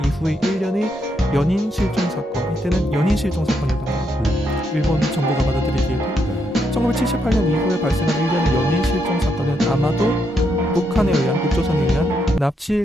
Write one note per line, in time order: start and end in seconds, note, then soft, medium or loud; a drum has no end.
0.00 1.17 C#3 medium
0.00 1.17 F#3 medium
0.00 1.17 A#3 medium
0.00 1.17 F4 medium
0.00 kick medium
0.00 closed hi-hat medium
0.04 0.34 F#1 medium
0.04 muted clean electric guitar stroke soft
0.24 0.42 C5 soft
0.24 0.41 D#5 medium
0.24 muted clean electric guitar stroke soft
0.24 closed hi-hat soft
0.42 0.63 A#4 medium
0.42 0.62 C#5 medium
0.42 muted clean electric guitar stroke soft
0.42 snare loud
0.42 closed hi-hat medium
0.63 0.80 C#5 medium
0.63 0.80 F5 medium
0.63 muted clean electric guitar stroke soft
0.63 closed hi-hat soft
0.81 0.95 A#3 medium
0.81 0.95 C#4 medium
0.81 0.95 F4 medium
0.81 0.95 A#4 medium
0.81 1.01 C5 medium
0.81 1.01 D#5 medium
0.81 open hi-hat medium
1.01 1.14 A#3 soft
1.01 1.14 C#4 soft
1.01 1.14 F4 soft
1.01 1.38 A#4 soft
1.01 1.13 A#4 soft
1.01 1.37 C#5 medium
1.01 closed hi-hat soft
1.18 1.50 B1 medium
1.18 2.70 D#3 medium
1.18 1.37 F#3 medium
1.18 2.70 G#3 medium
1.18 2.70 B3 medium
1.18 1.37 B3 medium
1.18 1.37 D#4 medium
1.18 2.70 F#4 medium
1.18 1.38 G#4 medium
1.18 kick medium
1.18 closed hi-hat medium
1.41 closed hi-hat soft
1.57 muted clean electric guitar stroke soft
1.57 closed hi-hat medium
1.78 1.92 A#1 medium
1.78 1.91 F#3 soft
1.78 1.90 B3 soft
1.78 1.90 D#4 soft
1.78 1.90 A#4 soft
1.78 kick medium
1.78 snare soft
1.78 closed hi-hat soft
1.94 2.13 F#3 medium
1.94 2.13 B3 medium
1.94 2.14 D#4 medium
1.94 2.14 G#4 medium
1.94 2.15 C#5 medium
1.94 2.15 F5 medium
1.94 snare medium
1.94 closed hi-hat medium
2.16 2.33 A#4 medium
2.16 2.33 C#5 medium
2.16 muted clean electric guitar stroke soft
2.34 2.64 G#1 medium
2.34 2.47 F#3 medium
2.34 2.48 B3 soft
2.34 2.48 D#4 medium
2.34 2.53 G#4 medium
2.34 2.48 G#4 medium
2.34 2.53 B4 medium
2.34 closed hi-hat medium
2.54 2.70 F4 soft
2.54 2.91 G#4 medium
2.54 muted clean electric guitar stroke soft
2.54 closed hi-hat soft
2.69 2.88 C#2 loud
2.69 4.23 C#3 medium
2.69 4.23 F3 medium
2.69 3.94 G#3 medium
2.69 3.94 C#4 medium
2.69 4.23 D#4 medium
2.69 3.95 D#4 medium
2.69 3.95 F4 medium
2.69 4.23 C5 medium
2.69 3.49 C5 medium
2.69 muted clean electric guitar stroke soft
2.69 kick medium
2.69 closed hi-hat medium
2.93 3.07 C#3 medium
2.93 3.08 F3 medium
2.93 3.08 C4 medium
2.93 3.08 D#4 medium
2.93 3.08 G#4 medium
3.10 3.27 C#2 medium
3.10 muted clean electric guitar stroke soft
3.10 kick medium
3.10 closed hi-hat medium
3.31 3.45 D#2 medium
3.31 muted clean electric guitar stroke soft
3.31 closed hi-hat medium
3.48 3.65 C#2 medium
3.48 3.67 G#5 soft
3.48 3.68 C6 medium
3.48 muted clean electric guitar stroke soft
3.48 snare loud
3.48 closed hi-hat medium
3.69 3.86 F5 medium
3.69 3.86 G#5 medium
3.69 muted clean electric guitar stroke soft
3.69 kick medium
3.86 4.04 C2 medium
3.86 4.00 F3 medium
3.86 4.00 C4 medium
3.86 4.01 D#4 medium
3.86 4.01 G#4 medium
3.86 4.06 C#5 medium
3.86 4.06 F5 medium
3.86 open hi-hat medium
4.07 4.22 C#2 medium
4.07 4.20 F3 soft
4.07 4.20 C4 soft
4.07 4.19 D#4 soft
4.07 4.19 G#4 soft
4.07 4.25 C5 soft
4.07 4.44 D#5 medium
4.07 closed hi-hat soft
4.24 4.55 C#2 loud
4.24 4.65 G#3 medium
4.24 6.51 C4 medium
4.24 4.65 C#4 medium
4.24 4.65 D#4 medium
4.24 4.66 F4 medium
4.24 6.50 G#4 medium
4.24 4.66 C5 loud
4.24 6.50 F5 medium
4.24 muted clean electric guitar stroke soft
4.24 kick medium
4.24 crash medium
4.46 4.61 F3 medium
4.46 4.61 C4 medium
4.46 4.61 D#4 medium
4.46 4.61 G#4 medium
4.63 muted clean electric guitar stroke soft
4.63 closed hi-hat medium
4.83 4.98 C2 medium
4.83 5.36 G#3 medium
4.83 5.36 C#4 medium
4.83 5.37 D#4 medium
4.83 5.37 F4 medium
4.83 5.37 C5 medium
4.83 muted clean electric guitar stroke soft
4.83 kick medium
4.83 snare soft
4.83 closed hi-hat soft
5.02 muted clean electric guitar stroke soft
5.02 snare medium
5.02 closed hi-hat medium
5.23 5.39 F3 soft
5.23 5.39 C4 medium
5.23 5.39 D#4 medium
5.23 5.40 G#4 medium
5.40 6.00 C#2 medium
5.40 muted clean electric guitar stroke soft
5.40 kick medium
5.40 closed hi-hat medium
5.60 6.00 G#3 medium
5.60 6.00 C#4 medium
5.60 6.01 D#4 medium
5.60 6.01 F4 medium
5.60 6.01 C5 medium
5.60 muted clean electric guitar stroke soft
5.78 muted clean electric guitar stroke soft
5.78 kick medium
5.78 closed hi-hat medium
6.00 6.15 F3 medium
6.00 6.15 C4 medium
6.00 6.14 D#4 medium
6.00 6.14 G#4 medium
6.16 6.47 G#1 medium
6.16 6.54 G#3 medium
6.16 6.53 C#4 medium
6.16 6.54 D#4 medium
6.16 6.55 F4 medium
6.16 6.56 C5 medium
6.16 muted clean electric guitar stroke soft
6.16 kick medium
6.16 closed hi-hat medium
6.39 muted clean electric guitar stroke soft
6.54 7.32 B1 medium
6.54 7.17 A3 medium
6.54 7.17 C#4 medium
6.54 7.30 D#4 medium
6.54 7.17 D#4 medium
6.54 7.18 F#4 medium
6.54 7.18 B4 medium
6.54 7.29 C#5 medium
6.54 7.29 F#5 medium
6.54 snare loud
6.54 closed hi-hat medium
6.76 muted clean electric guitar stroke soft
6.93 7.15 F#3 medium
6.93 7.14 C#4 medium
6.93 7.14 D#4 medium
6.93 7.14 B4 medium
6.93 closed hi-hat medium
7.15 muted clean electric guitar stroke soft
7.30 7.62 A#1 medium
7.30 8.11 G#3 medium
7.30 8.12 B3 loud
7.30 8.12 D4 medium
7.30 8.12 F4 medium
7.30 9.57 F4 medium
7.30 8.13 A#4 loud
7.30 9.57 D5 medium
7.30 9.57 G#5 medium
7.30 muted clean electric guitar stroke soft
7.30 kick loud
7.30 closed hi-hat medium
7.53 7.68 G#3 medium
7.53 7.67 B3 medium
7.53 7.67 D4 medium
7.53 7.67 A#4 medium
7.70 muted clean electric guitar stroke soft
7.70 closed hi-hat medium
7.90 8.04 G#1 medium
7.90 muted clean electric guitar stroke soft
7.90 kick medium
7.90 closed hi-hat soft
8.08 muted clean electric guitar stroke soft
8.08 snare medium
8.08 closed hi-hat medium
8.29 8.45 G#3 medium
8.29 8.45 B3 medium
8.29 8.45 D4 medium
8.29 8.46 A#4 medium
8.44 8.76 F#1 medium
8.44 9.53 G#3 medium
8.44 9.53 B3 medium
8.44 8.52 C#4 medium
8.44 9.54 F4 medium
8.44 9.54 A#4 medium
8.44 muted clean electric guitar stroke soft
8.44 kick medium
8.44 closed hi-hat medium
8.52 9.57 D4 medium
8.68 muted clean electric guitar stroke soft
8.84 muted clean electric guitar stroke soft
8.84 kick medium
8.84 closed hi-hat medium
9.05 9.20 G#3 medium
9.05 9.20 B3 medium
9.05 9.20 D4 medium
9.05 9.20 A#4 medium
9.22 9.52 G#1 medium
9.22 kick medium
9.22 closed hi-hat medium
9.43 muted clean electric guitar stroke soft
9.60 10.21 A#1 medium
9.60 10.23 G#3 medium
9.60 10.23 A#3 medium
9.60 10.36 D4 medium
9.60 10.24 D4 medium
9.60 10.24 F4 medium
9.60 10.36 A#4 medium
9.60 10.25 A#4 medium
9.60 10.36 F5 medium
9.60 snare loud
9.60 closed hi-hat medium
9.81 muted clean electric guitar stroke soft
9.98 10.16 G#3 medium
9.98 10.16 D4 medium
9.98 10.17 F4 medium
9.98 10.17 C5 medium
9.98 closed hi-hat medium
10.20 muted clean electric guitar stroke soft
10.36 10.67 D#2 loud
10.36 10.78 F3 medium
10.36 10.77 F#3 loud
10.36 10.77 C#4 medium
10.36 12.38 C#4 medium
10.36 10.78 D#4 medium
10.36 12.38 A#4 medium
10.36 10.78 A#4 loud
10.36 12.38 F#5 medium
10.36 muted clean electric guitar stroke soft
10.36 kick loud
10.36 closed hi-hat medium
10.58 10.73 F#3 medium
10.58 10.73 C#4 medium
10.58 10.73 F4 medium
10.58 10.73 A#4 medium
10.75 muted clean electric guitar stroke soft
10.75 closed hi-hat medium
10.95 11.10 C#2 medium
10.95 11.49 F3 medium
10.95 11.48 F#3 medium
10.95 11.48 C#4 medium
10.95 11.49 D#4 medium
10.95 11.49 A#4 medium
10.95 muted clean electric guitar stroke soft
10.95 kick medium
10.95 snare soft
11.13 muted clean electric guitar stroke soft
11.13 snare medium
11.13 closed hi-hat medium
11.35 11.50 F#3 medium
11.35 11.50 C#4 medium
11.35 11.49 F4 medium
11.35 11.49 A#4 medium
11.51 12.12 D#2 medium
11.51 muted clean electric guitar stroke soft
11.51 kick medium
11.51 closed hi-hat medium
11.71 12.13 F3 medium
11.71 12.12 F#3 medium
11.71 12.12 C#4 medium
11.71 12.13 D#4 medium
11.71 12.13 A#4 medium
11.71 muted clean electric guitar stroke soft
11.89 muted clean electric guitar stroke soft
11.89 kick medium
11.89 closed hi-hat medium
12.10 12.27 F#3 medium
12.10 12.27 C#4 medium
12.10 12.28 F4 medium
12.10 12.28 A#4 medium
12.28 12.38 A#1 medium
12.28 12.38 F3 medium
12.28 12.38 F#3 medium
12.28 12.38 C#4 medium
12.28 12.38 D#4 medium
12.28 12.38 A#4 medium
12.28 muted clean electric guitar stroke soft
12.28 kick medium
12.28 closed hi-hat medium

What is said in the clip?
이후의 1년의 연인 실종 사건, 이때는 연인 실종 사건이었던 거예요. 음. 일본 정부가 받아들이기에도 네. 1978년 이후에 발생한 일련의 연인 실종 사건은 아마도 북한에 의한 북조선에 의한 납치일